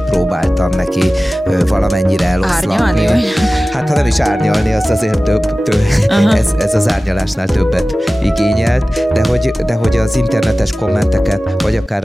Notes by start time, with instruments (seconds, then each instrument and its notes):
Already playing: soft synth lead D#5
0.14 analog synth bass E1, synth arpeggio sound D#4, closed hi-hat
0.29 synth arpeggio sound C#4
0.43 analog synth bass F#1, synth keys C#4 F#4 A#4, synth arpeggio sound C#4, soft synth lead C#5, kick, closed hi-hat
0.73 analog synth bass F#1, synth arpeggio sound D#4, soft synth lead C#5, closed hi-hat
0.87 synth keys C#4 F#4 A#4, synth arpeggio sound E4
1.02 synth arpeggio sound F#4, kick, snare, closed hi-hat
1.17 analog synth bass F#1
1.31 synth arpeggio sound E4, soft synth lead D#5, closed hi-hat
1.46 analog synth bass F#2, synth keys C#4 F#4 A#4, synth arpeggio sound F#4
1.61 soft synth lead C#5, kick, closed hi-hat
1.76 analog synth bass F#1, synth arpeggio sound E4
1.90 closed hi-hat
2.05 analog synth bass F#2, synth arpeggio sound D#4
2.19 analog synth bass F#1, synth arpeggio sound C#4, kick, snare, closed hi-hat
2.49 analog synth bass F#1, synth arpeggio sound D#4, closed hi-hat
2.64 synth arpeggio sound C#4
2.78 analog synth bass D#2, synth arpeggio sound C#4, synth keys D#4 F#4 A#4, soft synth lead D#5, kick, closed hi-hat
3.08 analog synth bass D#2, synth arpeggio sound D#4, closed hi-hat
3.23 synth keys D#4 F#4 A#4, synth arpeggio sound E4
3.37 synth arpeggio sound F#4, soft synth lead F#5, kick, snare, closed hi-hat
3.52 analog synth bass D#2
3.67 synth arpeggio sound E4, closed hi-hat
3.82 analog synth bass D#3, synth arpeggio sound F#4
3.96 soft synth lead G#5, kick, closed hi-hat
4.11 analog synth bass D#2, synth arpeggio sound E4
4.25 synth keys D#4 F#4 A#4, soft synth lead F#5, closed hi-hat
4.40 analog synth bass D#3, synth arpeggio sound D#4
4.55 analog synth bass D#2, synth arpeggio sound C#4, kick, snare, closed hi-hat
4.84 analog synth bass D#2, synth arpeggio sound D#4, soft synth lead E5, closed hi-hat
4.99 synth arpeggio sound C#4
5.14 analog synth bass G#1, synth arpeggio sound C#4, synth keys D#4 G#4 B4, soft synth lead D#5, kick, closed hi-hat
5.43 analog synth bass G#1, synth arpeggio sound D#4, soft synth lead D#5, closed hi-hat
5.58 synth keys D#4 G#4 B4, synth arpeggio sound E4
5.72 synth arpeggio sound F#4, soft synth lead B4, kick, snare, closed hi-hat
5.87 analog synth bass G#1
6.02 synth arpeggio sound E4, soft synth lead C#5, closed hi-hat
6.17 analog synth bass G#2, synth keys D#4 G#4 A#4, synth arpeggio sound F#4
6.31 soft synth lead D#5, kick, closed hi-hat
6.46 analog synth bass G#1, synth arpeggio sound E4
6.61 closed hi-hat
6.76 analog synth bass G#2, synth arpeggio sound D#4
6.90 analog synth bass G#1, synth arpeggio sound C#4, kick, snare, closed hi-hat
7.20 analog synth bass G#1, synth arpeggio sound D#4, closed hi-hat
7.34 synth arpeggio sound C#4
7.49 analog synth bass E1, synth arpeggio sound C#4, synth keys E4 G#4 B4, soft synth lead B4, kick, closed hi-hat
7.71 soft synth lead C#5
7.79 analog synth bass E1, synth arpeggio sound D#4, soft synth lead B4, closed hi-hat
7.90 synth arpeggio sound E4, synth keys E4 G#4 C#5, soft synth lead A#4
7.99 soft synth lead B4
8.08 synth arpeggio sound F#4, soft synth lead E5, kick, snare, closed hi-hat
8.23 analog synth bass E1
8.37 synth arpeggio sound E4, closed hi-hat
8.52 analog synth bass E2, synth arpeggio sound F#4
8.67 soft synth lead D#5, kick, closed hi-hat
8.81 analog synth bass E1, synth arpeggio sound E4
8.96 synth keys E4 G#4 B4, closed hi-hat
9.11 analog synth bass E2, synth arpeggio sound D#4
9.25 analog synth bass E1, synth arpeggio sound C#4, kick, snare, closed hi-hat
9.55 analog synth bass E1, synth arpeggio sound D#4, closed hi-hat
9.70 synth arpeggio sound C#4
9.84 analog synth bass F#1, synth keys C#4 F#4 A#4, synth arpeggio sound C#4, soft synth lead C#5, kick, closed hi-hat
10.14 analog synth bass F#1, synth arpeggio sound D#4, soft synth lead C#5, closed hi-hat
10.28 synth keys C#4 F#4 A#4, synth arpeggio sound E4
10.43 synth arpeggio sound F#4, kick, snare, closed hi-hat
10.58 analog synth bass F#1
10.73 synth arpeggio sound E4, soft synth lead D#5, closed hi-hat
10.87 analog synth bass F#2, synth keys C#4 F#4 A#4, synth arpeggio sound F#4
11.02 soft synth lead C#5, kick, closed hi-hat
11.17 analog synth bass F#1, synth arpeggio sound E4
11.31 closed hi-hat
11.46 analog synth bass F#2, synth arpeggio sound D#4
11.61 analog synth bass F#1, synth arpeggio sound C#4, kick, snare, closed hi-hat